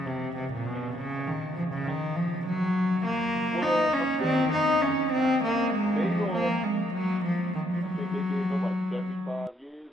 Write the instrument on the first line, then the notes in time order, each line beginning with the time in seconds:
cello
0.06 C3
0.36 C3
0.52 A#2
0.66 B2
0.97 C#3
1.27 D#3
1.57 F3
1.72 C#3
1.87 D#3
2.16 F3
2.46 F#3
3.05 A#3
3.63 D#4
3.93 C#4
4.22 D#3 C4
4.52 D#4
4.82 C#4
5.12 C4
5.44 A#3
5.73 G#3
6.03 F3
6.33 A#3
6.64 G#3
6.93 F#3
7.25 F3
7.55 D#3
7.72 F3
7.87 F#3